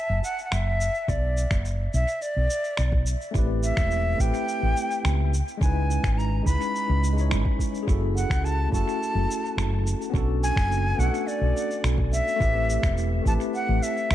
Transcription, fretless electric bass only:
0.09 0.19 F#1 medium
0.52 0.88 F#1 medium
1.08 1.44 B1 medium
1.51 1.86 F#1 medium
1.94 2.03 B1 medium
2.36 2.46 B1 medium
2.78 3.14 B1 medium
3.35 3.70 A1 medium
3.77 4.13 E1 medium
4.20 4.30 A1 medium
4.62 4.72 A1 medium
5.05 5.40 C#2 medium
5.61 5.97 C#2 medium
6.04 6.39 G#1 medium
6.46 6.56 C#2 medium
6.89 7.33 C#2 medium
7.31 7.41 G#1 medium
7.88 8.23 F#1 medium
8.30 8.66 C#2 medium
8.72 8.82 F#1 medium
9.15 9.25 F#1 medium
9.57 9.93 F#1 medium
10.14 10.50 B1 medium
10.56 10.92 F#1 loud
10.98 11.09 B1 loud
11.41 11.51 B1 medium
11.84 12.19 B1 medium
12.40 12.76 A1 medium
12.83 13.19 E1 medium
13.26 13.35 A1 medium
13.69 13.78 A1 medium
14.10 14.14 C#2 medium

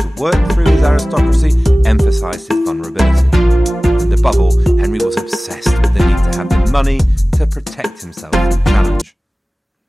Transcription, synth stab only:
0.33 0.53 F3 medium
0.33 0.53 G3 medium
0.33 0.53 A#3 medium
0.33 0.53 D4 medium
0.66 1.13 E3 medium
0.66 1.13 G3 medium
0.66 1.13 C4 medium
0.66 1.13 E4 loud
1.17 1.35 E3 medium
1.17 1.35 G3 medium
1.17 1.35 C4 medium
1.17 1.35 E4 medium
2.99 3.19 E3 medium
2.99 3.19 G3 medium
2.99 3.19 C4 medium
2.99 3.19 E4 medium
3.33 3.80 F3 loud
3.33 3.80 A#3 medium
3.33 3.80 D4 medium
3.33 3.80 F4 loud
3.84 4.02 F3 medium
3.84 4.02 A#3 medium
3.84 4.02 D4 medium
3.84 4.02 F4 medium
5.66 5.86 F3 medium
5.66 5.86 A#3 medium
5.66 5.86 D4 medium
5.66 5.86 F4 medium
5.99 6.46 F3 medium
5.99 6.46 G3 medium
5.99 6.47 C4 medium
5.99 6.47 F4 loud
6.51 6.69 F3 medium
6.51 6.69 G3 medium
6.51 6.69 C4 medium
6.51 6.69 F4 medium
8.33 8.53 F3 medium
8.33 8.53 G3 medium
8.33 8.53 C4 medium
8.33 8.53 F4 medium
8.66 9.02 G3 medium
8.66 9.02 A#3 medium
8.66 9.02 D4 medium
8.66 9.02 F4 loud

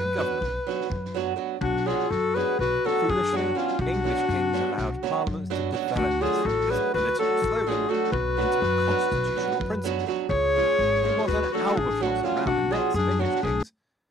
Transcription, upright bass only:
0.00 0.22 F#2 medium
0.41 0.57 B1 medium
0.90 1.32 F#2 medium
1.61 1.91 B1 loud
2.10 2.40 F#2 medium
2.59 2.75 B1 medium
3.08 3.50 F#2 medium
3.79 4.08 B1 medium
4.29 4.58 F#2 medium
4.78 4.93 B1 medium
5.27 5.68 F#2 medium
5.96 6.25 D2 loud
6.45 6.74 A1 loud
6.94 7.10 D2 medium
7.42 7.84 A1 medium
8.12 8.42 B1 loud
8.62 8.91 F#2 medium
9.12 9.27 B1 medium
9.60 10.02 F#2 medium
10.29 10.59 C#2 medium
10.79 11.08 G#1 medium
11.28 11.43 D2 medium
11.77 12.19 A1 medium
12.46 12.75 B1 medium
12.94 13.24 F#2 medium
13.43 13.59 B1 medium

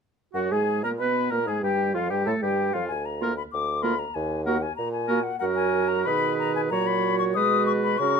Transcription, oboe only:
0.35 0.54 F#4 medium
0.52 0.84 G#4 medium
0.85 0.92 A#4 medium
1.00 1.33 B4 medium
1.31 1.47 A#4 medium
1.47 1.63 G#4 medium
1.64 1.94 G4 medium
1.94 2.10 F4 medium
2.10 2.30 G4 medium
2.28 2.42 A4 medium
2.43 2.75 G4 medium
2.74 2.90 F4 medium
3.23 3.33 A#4 medium
3.83 3.95 A#4 medium
4.47 4.58 A#4 medium
5.08 5.20 A#4 medium
5.41 6.09 A#4 medium
6.08 6.72 B4 medium
6.73 7.38 C#5 medium
7.37 8.01 B4 medium
8.01 8.19 A#4 medium

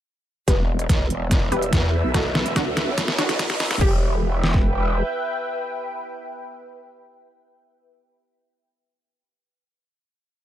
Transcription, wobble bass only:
0.48 0.88 E1 loud
0.89 1.09 B1 loud
1.10 1.50 E1 loud
1.52 1.71 E1 loud
1.73 2.02 E2 loud
2.04 2.44 B1 loud
2.46 2.65 E1 medium
2.66 2.86 D2 loud
2.87 3.69 B1 loud
3.71 3.79 F#1 medium
3.81 5.02 E1 loud

